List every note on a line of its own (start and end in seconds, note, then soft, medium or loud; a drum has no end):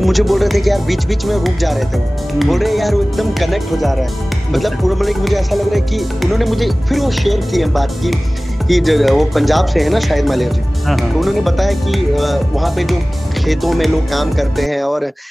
0.00 5.73 A2 medium
0.00 0.72 C3 medium
0.00 5.73 A3 medium
0.00 0.72 A3 medium
0.00 0.89 B3 loud
0.00 0.72 E4 medium
0.00 9.52 A4 medium
0.00 0.06 A4 medium
0.00 0.89 B4 loud
0.00 1.90 E5 medium
0.00 0.06 A5 medium
0.00 kick loud
0.00 shaker medium
0.15 0.24 A1 medium
0.15 0.18 E4 loud
0.15 0.18 E5 medium
0.15 cross-stick medium
0.15 shaker soft
0.27 0.36 A1 loud
0.27 0.32 C4 loud
0.27 0.32 C5 medium
0.27 open hi-hat loud
0.27 shaker medium
0.39 0.48 A1 medium
0.39 0.44 A3 medium
0.39 0.44 A4 medium
0.39 mid tom loud
0.39 shaker soft
0.51 0.59 A4 loud
0.51 0.59 A5 medium
0.51 finger snap loud
0.51 kick loud
0.51 shaker medium
0.63 0.72 A1 medium
0.63 0.71 E4 medium
0.63 0.71 E5 medium
0.63 shaker soft
0.75 0.83 A1 loud
0.75 0.96 C3 medium
0.75 0.96 A3 medium
0.75 0.83 C4 medium
0.75 0.96 E4 medium
0.75 0.83 C5 medium
0.75 open hi-hat medium
0.75 shaker medium
0.86 0.95 A1 medium
0.86 0.92 A3 medium
0.86 0.92 A4 medium
0.86 shaker soft
0.98 1.91 C3 medium
0.98 1.91 A3 medium
0.98 1.91 E4 medium
0.98 1.02 A4 medium
0.98 1.02 A5 medium
0.98 kick loud
0.98 cross-stick medium
0.98 shaker medium
1.10 1.19 A1 medium
1.10 1.14 E4 medium
1.10 1.14 E5 medium
1.10 shaker soft
1.22 1.31 A1 loud
1.22 1.28 C4 loud
1.22 1.28 C5 medium
1.22 open hi-hat loud
1.22 shaker medium
1.34 1.43 A1 medium
1.34 1.42 A3 loud
1.34 1.42 A4 medium
1.34 shaker soft
1.46 1.49 A4 medium
1.46 1.49 A5 medium
1.46 finger snap loud
1.46 kick loud
1.46 shaker medium
1.58 1.67 A1 medium
1.58 1.61 E4 loud
1.58 1.61 E5 medium
1.58 finger snap soft
1.58 shaker soft
1.70 1.79 A2 loud
1.70 1.75 C4 loud
1.70 1.75 C5 medium
1.70 open hi-hat medium
1.70 shaker medium
1.82 1.91 A1 medium
1.82 1.87 A3 medium
1.82 1.87 A4 medium
1.82 cross-stick medium
1.82 mid tom medium
1.82 shaker soft
1.94 2.62 B2 medium
1.94 2.62 A3 medium
1.94 3.27 D4 loud
1.94 2.02 D4 loud
1.94 2.62 G4 medium
1.94 3.27 D5 loud
1.94 2.02 D5 medium
1.94 5.71 G5 medium
1.94 5.71 B5 medium
1.94 kick loud
1.94 shaker medium
2.06 2.14 G1 medium
2.06 2.14 B3 loud
2.06 2.14 B4 medium
2.06 shaker soft
2.18 2.26 G1 loud
2.18 2.26 A3 medium
2.18 2.26 A4 medium
2.18 open hi-hat loud
2.18 shaker medium
2.29 2.38 G1 medium
2.29 2.35 G3 medium
2.29 2.35 G4 medium
2.29 finger snap soft
2.29 shaker soft
2.41 2.45 D4 medium
2.41 2.45 D5 medium
2.41 finger snap loud
2.41 kick loud
2.41 shaker medium
2.53 2.62 G1 medium
2.53 2.57 B3 medium
2.53 2.57 B4 medium
2.53 shaker soft
2.65 2.74 G1 loud
2.65 2.86 B2 medium
2.65 2.86 A3 medium
2.65 2.71 A3 loud
2.65 2.86 G4 medium
2.65 2.71 A4 medium
2.65 cross-stick medium
2.65 open hi-hat medium
2.65 shaker medium
2.77 2.86 G1 loud
2.77 2.85 G3 loud
2.77 2.85 G4 medium
2.77 shaker soft
2.89 3.81 B2 medium
2.89 3.81 A3 medium
2.89 2.92 D4 medium
2.89 3.81 G4 medium
2.89 2.92 D5 medium
2.89 kick loud
2.89 shaker medium
3.01 3.10 G1 medium
3.01 3.04 B3 loud
3.01 3.04 B4 medium
3.01 mid tom medium
3.01 shaker soft
3.13 3.22 G1 loud
3.13 3.18 A3 loud
3.13 3.18 A4 medium
3.13 open hi-hat loud
3.13 shaker medium
3.25 3.34 G1 medium
3.25 3.30 G3 medium
3.25 3.30 G4 medium
3.25 mid tom medium
3.25 shaker soft
3.37 3.45 D4 loud
3.37 4.70 E4 loud
3.37 3.45 D5 medium
3.37 4.70 E5 loud
3.37 finger snap loud
3.37 kick loud
3.37 shaker medium
3.49 3.57 G1 medium
3.49 3.57 B3 loud
3.49 3.56 B4 medium
3.49 cross-stick medium
3.49 shaker soft
3.60 3.69 G2 loud
3.60 3.69 A3 medium
3.60 3.68 A4 medium
3.60 open hi-hat medium
3.60 shaker medium
3.72 3.81 G1 medium
3.72 3.78 G3 medium
3.72 3.78 G4 medium
3.72 shaker soft
3.84 4.53 B2 medium
3.84 4.53 A3 medium
3.84 3.87 D4 medium
3.84 4.53 G4 medium
3.84 3.87 D5 medium
3.84 kick loud
3.84 shaker medium
3.96 4.05 G1 medium
3.96 3.99 B3 medium
3.96 3.99 B4 medium
3.96 shaker soft
4.08 4.17 G1 loud
4.08 4.13 A3 loud
4.08 4.13 A4 medium
4.08 open hi-hat loud
4.08 shaker medium
4.20 4.29 G1 medium
4.20 4.28 G3 loud
4.20 4.28 G4 medium
4.20 mid tom medium
4.20 shaker soft
4.32 4.35 D4 medium
4.32 4.35 D5 medium
4.32 finger snap loud
4.32 kick loud
4.32 cross-stick medium
4.32 shaker medium
4.44 4.53 G1 medium
4.44 4.47 B3 loud
4.44 4.47 B4 medium
4.44 shaker soft
4.56 4.64 G1 loud
4.56 4.77 B2 medium
4.56 4.77 A3 medium
4.56 4.61 A3 loud
4.56 4.77 G4 medium
4.56 4.61 A4 medium
4.56 open hi-hat medium
4.56 shaker medium
4.68 4.76 G1 medium
4.68 4.73 G3 medium
4.68 4.73 G4 medium
4.68 shaker soft
4.79 5.72 B2 medium
4.79 5.72 A3 medium
4.79 4.87 D4 loud
4.79 5.72 G4 medium
4.79 4.87 D5 medium
4.79 kick loud
4.79 shaker medium
4.91 5.00 G1 medium
4.91 4.99 B3 loud
4.91 4.99 B4 medium
4.91 shaker soft
5.03 5.12 G1 loud
5.03 5.11 A3 medium
5.03 5.11 A4 medium
5.03 open hi-hat loud
5.03 shaker medium
5.15 5.24 G1 medium
5.15 5.21 G3 medium
5.15 5.21 G4 medium
5.15 cross-stick medium
5.15 shaker soft
5.27 5.30 D4 medium
5.27 5.30 D5 medium
5.27 finger snap loud
5.27 kick loud
5.27 shaker medium
5.39 5.48 A1 medium
5.39 5.42 B3 medium
5.39 5.42 B4 medium
5.39 finger snap soft
5.39 shaker soft
5.51 5.60 G2 loud
5.51 5.56 A3 loud
5.51 5.56 A4 medium
5.51 open hi-hat medium
5.51 shaker medium
5.63 5.72 G2 medium
5.63 5.71 G3 loud
5.63 5.71 G4 medium
5.63 mid tom medium
5.63 shaker soft
5.75 14.66 A2 medium
5.75 6.43 C3 medium
5.75 6.43 A3 medium
5.75 14.66 A3 medium
5.75 7.08 C4 loud
5.75 6.43 E4 medium
5.75 5.78 A4 medium
5.75 7.08 C5 loud
5.75 9.52 E5 medium
5.75 5.78 A5 medium
5.75 kick loud
5.75 shaker medium
5.87 5.95 A1 medium
5.87 5.90 E4 medium
5.87 5.90 E5 medium
5.87 shaker soft
5.99 6.07 A1 loud
5.99 6.04 C4 loud
5.99 6.04 C5 medium
5.99 open hi-hat loud
5.99 shaker medium
6.10 6.19 A1 medium
6.10 6.18 A3 loud
6.10 6.18 A4 medium
6.10 finger snap soft
6.10 cross-stick medium
6.10 shaker soft
6.22 6.25 A4 medium
6.22 6.26 A5 medium
6.22 finger snap loud
6.22 kick loud
6.22 shaker medium
6.34 6.43 A1 medium
6.34 6.37 E4 loud
6.34 6.37 E5 medium
6.34 shaker soft
6.46 6.55 A1 loud
6.46 6.67 C3 medium
6.46 6.67 A3 medium
6.46 6.51 C4 loud
6.46 6.67 E4 medium
6.46 6.51 C5 medium
6.46 open hi-hat loud
6.46 shaker medium
6.58 6.67 A1 medium
6.58 6.63 A3 medium
6.58 6.63 A4 medium
6.58 shaker soft
6.70 7.62 C3 medium
6.70 7.62 A3 medium
6.70 7.62 E4 medium
6.70 6.78 A4 loud
6.70 6.78 A5 medium
6.70 kick loud
6.70 shaker medium
6.82 6.91 A1 medium
6.82 6.90 E4 loud
6.82 6.90 E5 medium
6.82 mid tom medium
6.82 shaker soft
6.94 7.03 A1 loud
6.94 7.02 C4 medium
6.94 7.02 C5 medium
6.94 cross-stick soft
6.94 open hi-hat loud
6.94 shaker medium
7.06 7.14 A1 medium
7.06 7.11 A3 medium
7.06 7.11 A4 medium
7.06 mid tom medium
7.06 shaker soft
7.17 8.51 B3 loud
7.17 7.21 A4 medium
7.17 8.51 B4 loud
7.17 7.21 A5 medium
7.17 finger snap loud
7.17 kick loud
7.17 shaker medium
7.29 7.38 A1 medium
7.29 7.33 E4 medium
7.29 7.33 E5 medium
7.29 shaker soft
7.41 7.50 A2 loud
7.41 7.47 C4 loud
7.41 7.47 C5 medium
7.41 open hi-hat medium
7.41 shaker medium
7.53 7.62 A1 medium
7.53 7.61 A3 loud
7.53 7.61 A4 medium
7.53 shaker soft
7.65 8.34 C3 medium
7.65 8.34 A3 medium
7.65 8.34 E4 medium
7.65 7.68 A4 medium
7.65 7.68 A5 medium
7.65 kick loud
7.65 shaker medium
7.77 7.86 A1 medium
7.77 7.80 E4 loud
7.77 7.80 E5 medium
7.77 cross-stick medium
7.77 shaker soft
7.89 7.98 A1 loud
7.89 7.94 C4 loud
7.89 7.94 C5 medium
7.89 open hi-hat loud
7.89 shaker medium
8.01 8.10 A1 medium
8.01 8.06 A3 medium
8.01 8.06 A4 medium
8.01 mid tom medium
8.01 shaker soft
8.13 8.21 A4 loud
8.13 8.21 A5 medium
8.13 finger snap loud
8.13 kick loud
8.13 shaker medium
8.25 8.34 A1 medium
8.25 8.33 E4 loud
8.25 8.33 E5 medium
8.25 shaker soft
8.37 8.45 A1 loud
8.37 8.58 C3 medium
8.37 8.58 A3 medium
8.37 8.45 C4 medium
8.37 8.58 E4 medium
8.37 8.45 C5 medium
8.37 open hi-hat loud
8.37 shaker medium
8.49 8.57 A1 loud
8.49 8.54 A3 medium
8.49 8.54 A4 medium
8.49 shaker soft
8.60 9.53 C3 medium
8.60 9.53 A3 medium
8.60 9.53 E4 medium
8.60 8.64 A4 medium
8.60 8.64 A5 medium
8.60 kick loud
8.60 cross-stick medium
8.60 shaker medium
8.72 8.81 A1 medium
8.72 8.76 E4 medium
8.72 8.76 E5 medium
8.72 shaker soft
8.84 8.93 A1 loud
8.84 8.90 C4 loud
8.84 8.90 C5 medium
8.84 open hi-hat loud
8.84 shaker medium
8.96 9.05 A1 medium
8.96 9.04 A3 loud
8.96 9.04 A4 medium
8.96 shaker soft
9.08 9.11 A4 medium
9.08 9.11 A5 medium
9.08 finger snap loud
9.08 kick loud
9.08 shaker medium
9.20 9.29 A1 medium
9.20 9.23 E4 loud
9.20 9.23 E5 medium
9.20 finger snap soft
9.20 shaker soft
9.32 9.41 A2 loud
9.32 9.37 C4 loud
9.32 9.37 C5 medium
9.32 open hi-hat medium
9.32 shaker medium
9.44 9.53 A1 medium
9.44 9.49 A3 medium
9.44 9.49 A4 medium
9.44 cross-stick medium
9.44 mid tom medium
9.44 shaker soft
9.56 10.24 A2 medium
9.56 10.24 G3 medium
9.56 10.89 D4 loud
9.56 10.24 D4 medium
9.56 9.64 G4 loud
9.56 13.33 G4 medium
9.56 10.89 D5 loud
9.56 13.33 D5 medium
9.56 9.64 G5 medium
9.56 13.33 A5 medium
9.56 kick loud
9.56 shaker medium
9.68 9.76 D2 medium
9.68 9.76 D4 loud
9.68 9.76 D5 medium
9.68 shaker soft
9.79 9.88 D2 loud
9.79 9.87 A3 medium
9.79 9.87 A4 medium
9.79 open hi-hat loud
9.79 shaker medium
9.91 10.00 D2 medium
9.91 9.97 G3 medium
9.91 9.97 G4 medium
9.91 finger snap soft
9.91 shaker soft
10.03 10.06 G4 medium
10.03 10.06 G5 medium
10.03 finger snap loud
10.03 kick loud
10.03 shaker medium
10.15 10.24 D2 medium
10.15 10.18 D4 medium
10.15 10.18 D5 medium
10.15 shaker soft
10.27 10.36 D2 loud
10.27 10.48 A2 medium
10.27 10.48 G3 medium
10.27 10.32 A3 loud
10.27 10.48 D4 medium
10.27 10.32 A4 medium
10.27 cross-stick medium
10.27 open hi-hat loud
10.27 shaker medium
10.39 10.48 D2 medium
10.39 10.47 G3 loud
10.39 10.47 G4 medium
10.39 shaker soft
10.51 11.43 A2 medium
10.51 11.43 G3 medium
10.51 11.43 D4 medium
10.51 10.54 G4 medium
10.51 10.54 G5 medium
10.51 kick loud
10.51 shaker medium
10.63 10.72 D2 medium
10.63 10.66 D4 loud
10.63 10.66 D5 medium
10.63 mid tom medium
10.63 shaker soft
10.75 10.84 D2 loud
10.75 10.80 A3 loud
10.75 10.80 A4 medium
10.75 open hi-hat loud
10.75 shaker medium
10.87 10.95 D2 medium
10.87 10.92 G3 medium
10.87 10.92 G4 medium
10.87 mid tom medium
10.87 shaker soft
10.98 12.32 C4 loud
10.98 11.06 G4 loud
10.98 12.32 C5 medium
10.98 11.06 G5 medium
10.98 finger snap loud
10.98 kick loud
10.98 shaker medium
11.10 11.19 D2 medium
11.10 11.18 D4 loud
11.10 11.18 D5 medium
11.10 cross-stick medium
11.10 shaker soft
11.22 11.31 D1 loud
11.22 11.30 A3 medium
11.22 11.30 A4 medium
11.22 open hi-hat loud
11.22 shaker medium
11.34 11.43 D2 medium
11.34 11.40 G3 medium
11.34 11.40 G4 medium
11.34 shaker soft
11.46 12.15 A2 medium
11.46 12.15 G3 medium
11.46 12.15 D4 medium
11.46 11.49 G4 medium
11.46 11.49 G5 medium
11.46 kick loud
11.46 shaker medium
11.58 11.67 D2 medium
11.58 11.61 D4 medium
11.58 11.61 D5 medium
11.58 shaker soft
11.70 11.79 D2 loud
11.70 11.75 A3 loud
11.70 11.75 A4 medium
11.70 open hi-hat loud
11.70 shaker medium
11.82 11.91 D2 medium
11.82 11.90 G3 loud
11.82 11.90 G4 medium
11.82 mid tom loud
11.82 shaker soft
11.94 11.97 G4 medium
11.94 11.97 G5 medium
11.94 finger snap loud
11.94 kick loud
11.94 cross-stick medium
11.94 shaker medium
12.06 12.15 D2 medium
12.06 12.09 D4 loud
12.06 12.09 D5 medium
12.06 shaker soft
12.17 12.26 D2 loud
12.17 12.39 A2 medium
12.17 12.39 G3 medium
12.17 12.23 A3 loud
12.17 12.39 D4 medium
12.17 12.23 A4 medium
12.17 open hi-hat loud
12.17 shaker medium
12.29 12.38 D2 medium
12.29 12.35 G3 medium
12.29 12.35 G4 medium
12.29 shaker soft
12.41 12.63 A2 medium
12.41 12.63 G3 medium
12.41 12.63 D4 medium
12.41 12.49 G4 loud
12.41 12.49 G5 medium
12.41 kick loud
12.41 shaker medium
12.53 12.62 D2 medium
12.53 12.61 D4 loud
12.53 12.61 D5 medium
12.53 shaker soft
12.65 12.74 D2 loud
12.65 13.10 A2 medium
12.65 13.10 G3 medium
12.65 12.73 A3 medium
12.65 13.10 D4 medium
12.65 12.73 A4 medium
12.65 open hi-hat loud
12.65 shaker medium
12.77 12.86 D2 medium
12.77 12.82 G3 medium
12.77 12.82 G4 medium
12.77 cross-stick medium
12.77 shaker soft
12.89 12.92 G4 medium
12.89 12.92 G5 medium
12.89 finger snap loud
12.89 kick loud
12.89 shaker medium
13.01 13.10 D1 medium
13.01 13.04 D4 medium
13.01 13.04 D5 medium
13.01 finger snap soft
13.01 shaker soft
13.13 13.22 D2 loud
13.13 13.34 A2 medium
13.13 13.34 G3 medium
13.13 13.18 A3 loud
13.13 13.34 D4 medium
13.13 13.18 A4 medium
13.13 open hi-hat medium
13.13 shaker medium
13.25 13.34 D2 medium
13.25 13.33 G3 loud
13.25 13.33 G4 medium
13.25 mid tom medium
13.25 shaker soft
13.36 14.05 C3 medium
13.36 14.66 C3 medium
13.36 14.05 A3 medium
13.36 14.66 C4 loud
13.36 14.05 E4 medium
13.36 14.66 E4 medium
13.36 13.40 A4 medium
13.36 14.66 C5 medium
13.36 13.40 A5 medium
13.36 14.66 A5 medium
13.36 kick loud
13.36 shaker medium
13.49 13.57 A1 medium
13.49 13.52 E4 medium
13.49 13.52 E5 medium
13.49 shaker soft
13.60 13.69 A1 loud
13.60 13.66 C4 loud
13.60 13.66 C5 medium
13.60 open hi-hat loud
13.60 shaker medium
13.72 13.81 A1 medium
13.72 13.80 A3 loud
13.72 13.80 A4 medium
13.72 finger snap soft
13.72 cross-stick medium
13.72 shaker soft
13.84 13.87 A4 medium
13.84 13.87 A5 medium
13.84 finger snap loud
13.84 kick loud
13.84 shaker medium
13.96 14.05 A1 medium
13.96 13.99 E4 loud
13.96 13.99 E5 medium
13.96 shaker soft
14.08 14.17 A1 loud
14.08 14.29 C3 medium
14.08 14.29 A3 medium
14.08 14.13 C4 loud
14.08 14.29 E4 medium
14.08 14.13 C5 medium
14.08 open hi-hat loud
14.08 shaker medium
14.20 14.29 A1 loud
14.20 14.25 A3 medium
14.20 14.25 A4 medium
14.20 shaker soft
14.32 14.66 C3 medium
14.32 14.66 A3 medium
14.32 14.66 E4 medium
14.32 14.40 A4 loud
14.32 14.40 A5 medium
14.32 kick loud
14.32 shaker medium
14.44 14.53 A1 medium
14.44 14.52 E4 loud
14.44 14.52 E5 medium
14.44 mid tom medium
14.44 shaker soft
14.55 14.64 A1 loud
14.55 14.64 C4 medium
14.55 14.64 C5 medium
14.55 cross-stick medium
14.55 open hi-hat loud
14.55 shaker medium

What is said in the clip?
मुझे बोल रहे थे कि यार बीच बीच में रुक जा रहे थे वो। हम्म। बोल रहे यार वो एकदम कनेक्ट हो जा रहा है। मतलब अच्छा। पूरा मतलब मुझे ऐसा लग रहा है कि उन्होंने मुझे फिर वो शेयर किए बात की कि वो पंजाब से है ना शायद मालिया जी। हाँ, हाँ। तो उन्होंने बताया कि वहाँ पे जो खेतों में लोग काम करते हैं और